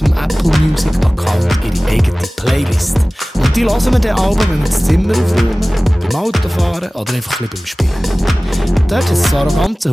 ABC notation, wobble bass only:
X:1
M:4/4
L:1/16
Q:"Swing 16ths" 1/4=124
K:Fm
V:1 name="Wobble bass" clef=bass
F,,,2 F,,, F,,,4 F,,,2 F,,3 F,,,4 | F,,2 z2 F,,3 F,,,2 z2 F,,,3 F,,,2 | F,,,2 F,,, F,,,4 F,,,2 F,,3 F,,,4 | F,,2 z2 F,,3 z8 z |
F,,,2 F,,, F,,,4 F,,,2 F,,3 F,,,4 |]